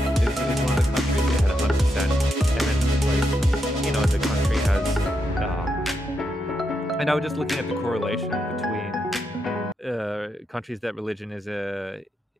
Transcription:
Already playing: C#2
0.06 E4 E5
0.16 B3 C#4 G#4 B4 D#5 E5, kick, closed hi-hat, ride
0.27 cross-stick
0.37 B3 E5, closed hi-hat
0.47 B3
0.57 G#4, closed hi-hat
0.68 closed hi-hat
0.77 C#2 B3 C#4 G#4, kick, cross-stick, closed hi-hat
0.81 closed hi-hat
0.84 E4, closed hi-hat
0.98 B3, snare, closed hi-hat, ride
1.18 B3 C#4 G#4 B4 D#5 E5, closed hi-hat
1.29 B3 C#4 G#4 B4 D#5 E5, snare
1.39 C#2 G#4, kick, closed hi-hat
1.49 C#5
1.59 B3, closed hi-hat
1.70 E4, cross-stick
1.79 C#2 B3 C#4 G#4 B4 D#5, kick, closed hi-hat, ride
2.00 B3, closed hi-hat
2.11 B3 C#5
2.20 G#4, closed hi-hat
2.31 closed hi-hat
2.41 C#2 B3 C#4 G#4 B4 D#5 E5, kick, closed hi-hat
2.44 closed hi-hat
2.47 E4, closed hi-hat
2.61 B3, snare, closed hi-hat, ride
2.81 B3, closed hi-hat
2.92 B3
3.02 G#4, closed hi-hat
3.22 B3 C#4 G#4 B4 D#5 E5, cross-stick, closed hi-hat
3.33 E4 B4
3.43 B3 C#4 G#4 B4 D#5 E5, kick, closed hi-hat, ride
3.53 cross-stick
3.63 B3 B4, closed hi-hat
3.74 B3
3.83 G#4, closed hi-hat
3.94 closed hi-hat
4.04 C#2 B3 C#4 G#4 B4 D#5, kick, cross-stick, closed hi-hat
4.08 closed hi-hat
4.11 E4, closed hi-hat
4.24 B3, snare, closed hi-hat, ride
4.45 B3 C#5, kick, closed hi-hat
4.55 B3 C#4 G#4 B4 D#5 E5, snare
4.65 G#1 G#4, kick, closed hi-hat
4.76 D#5
4.85 G#1 B3, open hi-hat
4.96 E4, cross-stick
5.04 F#2 E3 F#3 C#4 E4 A4 E5, impact
5.08 A4
5.26 C#4
5.37 C#4 F#5
5.47 A4
5.67 C#4 G#5
5.78 F#4
5.87 C#4, clap
6.08 C#4
6.18 F#3 C#4 E4 A4
6.28 A4
6.48 F#3 C#4 E4 A4
6.59 F#4 E5
6.68 F#3 C#4 E4 A4
6.89 C#4 E5
7.00 C#4
7.10 A4
7.30 C#4
7.41 F#4
7.50 F#3 C#4 E4 A4, clap
7.71 C#4 B4
7.82 C#4
7.91 A4
8.02 C#5
8.12 G#2 F#3 B3 B4
8.23 F#4
8.31 G#3 B3 D#4 F#4 F#5
8.35 B4
8.53 B3
8.63 B3 G#5
8.73 G#4
8.94 B3 G#5
9.04 F#4
9.14 B3, clap
9.35 B3
9.44 G#3 B3 D#4 F#4 B4
9.55 G#4

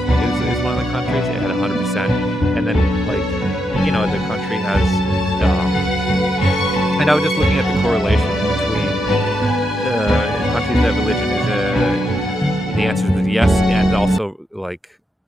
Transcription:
Already playing: B3 D4 B4
0.08 B1 B2 F#3 B3 D4 B4 D5 F#5, taiko
0.42 B1 B2 D4 F#4 B4
0.75 B1 B2 B3 D4 F#4 C#5
1.08 B1 B2 B3 D4 B4 E5
1.41 B1 B2 D4 B4 D5
1.75 taiko high
2.07 B1 B2 B3 D4 B4, taiko low-mid
2.41 B1 B2 D4 B4, taiko low
2.74 F#1 F#2 F#3 C#4 F#4 A4 C#5, taiko
3.07 F#1 F#2 C#4 A4
3.41 F#1 F#2 A3 F#4 B4
3.74 F#1 F#2 F#3 C#4 A4 G#5
4.07 F#1 F#2 A3 C#4 A4 B4 F#5
4.42 A5
4.74 F#1 F#2 F#3 C#4 A4, taiko
5.08 F#1 F#2 A3 C#4 A4 C#5 A5
5.41 F#1 F#2 F#3 C#4 A4 B4 F#5, taiko
5.75 F#1 F#2 C#4 A4
6.08 F#1 F#2 A3 F#4
6.41 F#1 F#2 F#3 C#4 A4 C#6
6.74 F#1 F#2 A3 C#4 A4 A5
7.09 C#6
7.41 F#1 F#2 F#3 C#4 A4 C#5, taiko
7.64 F#5
7.75 F#1 F#2 A3 C#4 A4
7.86 E5
8.07 G#1 G#2 G#3 B3 D4 B4 D5, taiko
8.41 G#1 G#2 B3 D4 B4
8.75 G#1 G#2 G#3 B3 G#4 B4
9.07 G#1 G#2 G#3 B3 B4 A5
9.41 G#1 G#2 B3 B4 G#5
10.07 G#1 G#2 G#3 B3 B4 D5, taiko
10.40 G#1 G#2 B3 B4 C#5 F#5
10.74 B1 B2 F#3 B3 D4 B4 F#5, taiko
11.07 B1 B2 D4 F#4 B4 D5
11.41 B1 B2 B3 D4 F#4 C#5
11.74 B1 B2 B3 D4 B4 G#5
12.08 F#1 F#2 A3 C#4 A4 F#5
12.42 taiko mid
12.74 F#1 F#2 F#3 C#4 A4, taiko low-mid
13.08 F#1 F#2 A3 C#4 A4, taiko low
13.41 F#1 F#2 C#3 F#3 A3 C#4 F#4 A4 F#5, taiko, impact
13.75 F#1 F#2 G#3 A3 B3
14.08 F#1 F#2 A3 C#4 A4 A5

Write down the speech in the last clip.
Is is one of the countries? It had 100 percent, and then like you know the country has. Um, and I was just looking at the correlation between uh, countries that religion is a the answer was yes, and also like